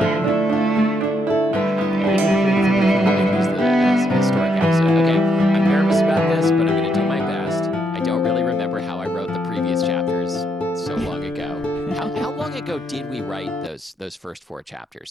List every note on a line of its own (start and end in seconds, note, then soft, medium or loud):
0.00 1.53 D3 medium
0.00 0.22 F3 loud
0.00 1.53 F3 medium
0.00 0.74 A3 medium
0.00 0.24 D4 medium
0.00 0.49 E4 medium
0.00 1.29 A4 medium
0.24 1.24 A3 medium
0.24 0.49 D4 medium
0.24 1.03 E4 medium
0.49 0.62 D4 medium
0.49 1.51 F4 medium
0.75 1.58 A3 medium
0.75 1.51 A3 medium
1.01 2.04 D4 medium
1.01 1.57 E4 medium
1.27 2.03 E4 medium
1.27 1.55 A4 medium
1.52 3.05 D3 medium
1.52 3.55 G3 loud
1.52 2.82 B4 medium
1.78 2.30 B3 medium
1.78 2.56 E4 medium
2.04 2.18 D4 medium
2.04 3.58 G4 medium
2.18 2.80 E4 medium
2.30 3.83 G3 medium
2.30 3.84 G3 medium
2.56 3.32 B3 medium
2.56 3.10 E4 medium
2.81 3.58 E4 medium
2.81 3.07 B4 medium
3.06 4.60 D3 medium
3.06 4.33 D3 medium
3.06 4.62 B4 medium
3.33 4.11 B3 medium
3.33 4.88 E4 medium
3.58 4.07 B3 loud
3.58 4.36 E4 medium
3.58 5.13 G4 medium
3.84 5.39 G3 medium
3.84 5.24 G3 medium
4.10 4.36 C3 medium
4.10 4.64 G3 medium
4.10 4.86 B3 medium
4.35 4.61 D3 medium
4.35 5.13 E4 medium
4.61 6.16 E3 medium
4.61 6.14 E3 medium
4.61 5.15 E3 loud
4.61 5.91 B4 medium
4.87 5.64 B3 medium
4.87 5.64 E4 medium
5.13 6.19 G3 loud
5.13 5.89 E4 medium
5.13 6.14 G4 medium
5.39 6.93 G3 medium
5.39 6.92 G3 medium
5.65 6.42 B3 medium
5.65 6.14 E4 medium
5.90 6.67 E4 medium
5.90 6.16 A4 medium
6.16 6.42 D3 medium
6.16 7.19 E3 medium
6.16 7.72 E3 medium
6.16 7.69 B4 medium
6.41 7.45 E3 medium
6.41 7.19 B3 medium
6.41 7.70 E4 medium
6.68 7.45 E4 medium
6.68 7.69 G4 medium
6.94 7.72 G3 medium
6.94 7.77 G3 medium
7.19 7.46 D3 medium
7.19 7.77 B3 medium
7.46 7.73 E3 medium
7.46 7.78 E4 medium
7.73 9.28 F3 medium
8.00 9.55 C4 soft
8.25 8.78 F4 soft
8.52 9.05 A4 soft
8.79 9.82 F4 medium
9.05 10.07 A4 soft
9.28 10.86 F3 medium
9.56 10.85 C4 medium
9.82 10.34 F4 medium
10.08 10.60 A4 soft
10.35 11.39 F4 medium
10.61 11.64 A4 soft
10.86 12.40 D3 medium
11.12 12.38 D4 medium
11.39 11.90 F4 medium
11.64 12.16 A4 medium
11.91 12.93 F4 medium
12.16 13.18 A4 soft
12.41 13.66 D3 medium
12.68 13.66 D4 soft
12.94 13.45 F4 soft
13.19 13.66 A4 soft
13.47 13.66 F4 soft